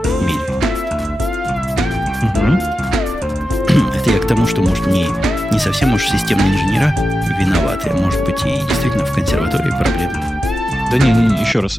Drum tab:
CC |x---------------|----------------|----------------|----------------|
HH |x-xxxxxxxxxxx-xx|x-xxxxxxxxxxx-xx|x-xxxxxxxxxxx-xx|xxxxxxxxxxxxxxxx|
CP |----x-------x---|----x-------x---|----x-------x---|----x-------x---|
SD |----o-------o---|----o-------o---|----o-------o---|----o-------o---|
BD |o---o---o---o---|o---o---o---o---|o---o---o---o---|o---o---o---o---|

CC |----------------|
HH |x-xxxxxxxxxxx-xx|
CP |----x-------x---|
SD |----o-------o---|
BD |o---o---o---o---|